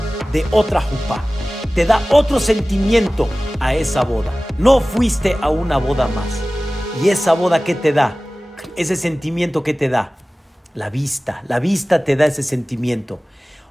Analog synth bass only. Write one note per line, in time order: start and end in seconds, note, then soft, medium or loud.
0.00 0.13 G#1 medium
0.21 0.29 C#2 loud
0.45 0.60 C#2 loud
0.68 0.76 G#1 medium
0.92 1.08 G#1 medium
1.16 1.32 G#1 medium
1.40 1.48 G#1 medium
1.64 1.79 G#1 loud
1.87 2.03 G#1 medium
2.11 2.27 G#1 loud
2.35 2.51 G#1 loud
2.59 2.67 G#1 medium
2.83 2.98 G#1 medium
3.06 3.14 G#1 medium
3.30 3.46 G#1 medium
3.54 3.70 G#1 medium
3.78 3.94 G#1 medium
4.02 4.10 C#2 loud
4.26 4.41 C#2 loud
4.49 4.57 G#1 medium
4.73 4.89 G#1 medium
4.97 5.05 G#1 medium
5.21 5.36 G#1 medium
5.44 6.83 G#1 medium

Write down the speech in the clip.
de otra jupa, te da otro sentimiento a esa boda. No fuiste a una boda más. ¿Y esa boda qué te da? Ese sentimiento que te da. La vista, la vista te da ese sentimiento.